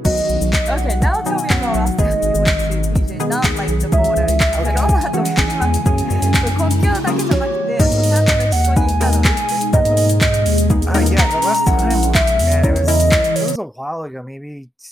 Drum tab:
CC |x---------------|----------------|----------------|----------------|
HH |----------------|----------------|-x-x-x-x-x-x-x-x|-x-x-x-x-x-x----|
SH |xxxxxxxxxxxxxxxx|xxxxxxxxxxxxxxxx|xxxxxxxxxxxxxxxx|xxxxxxxxxxxx----|
CP |----x-------x---|----x-------x---|----x-------x---|----x-----------|
SD |----------------|----------------|----------------|------------o---|
BD |o---o---o---o---|o---o---o---o---|o---o---o---o---|o---o---o---o---|

CC |x---------------|----------------|----------------|
HH |-xox-xox-xox-xox|-xox-xox-xox-xox|-xox-xox-xox-xox|
SH |xxxxxxxxxxxxxxxx|xxxxxxxxxxxxxxxx|xxxxxxxxxxxxxxxx|
CP |----x-------x---|----x-------x---|----x-------x---|
SD |----------------|----------------|----------------|
BD |o---o---o---o---|o---o---o---o---|o---o---o---o---|